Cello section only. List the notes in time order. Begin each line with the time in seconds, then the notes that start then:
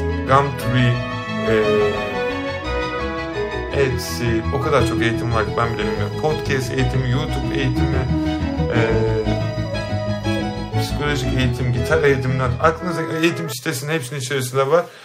Already playing: C#4
0.28 B3
0.62 A3
0.95 B3
1.29 A3
1.96 B3
2.29 C#4
2.64 D#4
2.99 E4
3.33 D#4
3.70 E4
4.79 E2
4.96 E2
5.12 E2
5.29 E2
5.46 E2
5.63 E2
5.80 G#2
5.97 G#2
6.14 G#2
6.29 G#2
6.46 G#2
6.62 G#2
6.78 B2
6.95 B2
7.11 B2
7.27 B2
7.43 B2
7.60 B2
7.75 D#3
7.92 D#3
8.08 D#3
8.24 D#3
8.41 D#3
8.57 D#3
8.74 A2
8.91 A2
9.08 A2
9.25 A2
9.40 A2
9.56 A2
9.73 G#2
9.90 G#2
10.06 G#2
10.23 G#2
10.40 G#2
10.56 G#2
10.72 A2
10.90 A2
11.06 A#2
11.25 A#2
11.41 D#2
11.58 D#2
11.76 E2
11.93 E2
12.10 E2
12.27 E2
12.46 E2
12.63 E2